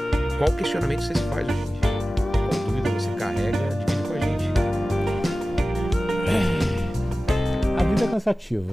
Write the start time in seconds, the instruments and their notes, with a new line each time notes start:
Already playing: grand piano A#2 A#3 D4 F4 D5, alto saxophone A#4
0.13 picked electric bass C2, clean electric guitar D4 F4 A#4, kick, closed hi-hat, shaker
0.30 clean electric guitar D4 F4 A#4, closed hi-hat, shaker
0.47 alto saxophone F4, muted clean electric guitar stroke, kick, closed hi-hat, shaker
0.64 clean electric guitar D4 F4 A#4, closed hi-hat, shaker
0.81 picked electric bass A#1, muted clean electric guitar stroke, closed hi-hat, shaker
0.98 muted clean electric guitar stroke, closed hi-hat, shaker
1.15 picked electric bass G1, grand piano A#3 D4 F4 D5, muted clean electric guitar stroke, snare, tambourine, shaker
1.32 muted clean electric guitar stroke, closed hi-hat, shaker
1.49 picked electric bass F#1, clean electric guitar D4 F4 A#4, open hi-hat, shaker
1.66 closed hi-hat, shaker
1.82 picked electric bass G1, grand piano G2 A#3 F4 G4 D5, analog synth pad F3 G3 A#3 F4, clean electric guitar D4 F4 A#4, alto saxophone A4, kick, closed hi-hat, shaker
2.00 muted clean electric guitar stroke, closed hi-hat, shaker
2.17 alto saxophone G4, muted clean electric guitar stroke, kick, closed hi-hat, shaker
2.34 picked electric bass G1, clean electric guitar D4 F4 A#4, kick, closed hi-hat, shaker
2.51 muted clean electric guitar stroke, snare, tambourine, shaker
2.68 picked electric bass G1, muted clean electric guitar stroke, closed hi-hat, shaker
2.85 picked electric bass G2, clean electric guitar D4 F4 A#4, alto saxophone F4, closed hi-hat, shaker
3.02 clean electric guitar D4 F4 A#4, closed hi-hat, shaker
3.19 alto saxophone F4, closed hi-hat, shaker
3.36 picked electric bass G1, muted clean electric guitar stroke, closed hi-hat, shaker
3.53 picked electric bass G2, clean electric guitar D4 F4 A#4, alto saxophone D4, closed hi-hat, shaker
3.70 closed hi-hat, shaker
3.88 picked electric bass G2, alto saxophone D4, muted clean electric guitar stroke, snare, tambourine, shaker
4.05 muted clean electric guitar stroke, closed hi-hat, shaker
4.21 picked electric bass G1, clean electric guitar D4 F4 A#4, alto saxophone D#4, closed hi-hat, shaker
4.39 picked electric bass F#1, closed hi-hat, shaker
4.55 picked electric bass G1, grand piano G2 A#3 F4 G4 D5, clean electric guitar D4 F4 A#4, alto saxophone F4, kick, closed hi-hat, shaker
4.73 muted clean electric guitar stroke, closed hi-hat, shaker
4.90 picked electric bass G1, alto saxophone G4, muted clean electric guitar stroke, closed hi-hat, shaker
5.07 clean electric guitar D4 F4 A#4, closed hi-hat, shaker
5.24 alto saxophone F4, muted clean electric guitar stroke, snare, tambourine, shaker
5.41 muted clean electric guitar stroke, closed hi-hat, shaker
5.58 picked electric bass A#1, clean electric guitar D4 F4 A#4, alto saxophone G4, kick, closed hi-hat, shaker
5.75 clean electric guitar D4 F4 A#4, closed hi-hat, shaker
5.92 alto saxophone A#4, muted clean electric guitar stroke, kick, closed hi-hat, shaker
6.09 clean electric guitar D4 F4 A#4, closed hi-hat, shaker
6.26 picked electric bass G1, muted clean electric guitar stroke, closed hi-hat, shaker
6.43 muted clean electric guitar stroke, closed hi-hat, shaker
6.60 picked electric bass F1, muted clean electric guitar stroke, snare, tambourine, shaker
6.77 muted clean electric guitar stroke, closed hi-hat, shaker
6.94 picked electric bass B1, closed hi-hat, shaker
7.11 muted clean electric guitar stroke, closed hi-hat, shaker
7.28 picked electric bass C2, grand piano C3 C4 D#4 G4 D#5, analog synth pad D#3 C4 G4, clean electric guitar D#4 G4 C5, alto saxophone A4, kick, closed hi-hat, shaker
7.45 closed hi-hat, shaker
7.62 alto saxophone G4, muted clean electric guitar stroke, kick, closed hi-hat, shaker
7.80 picked electric bass C2, clean electric guitar D#4 G4 C5, kick, closed hi-hat, shaker
7.97 muted clean electric guitar stroke, snare, tambourine, shaker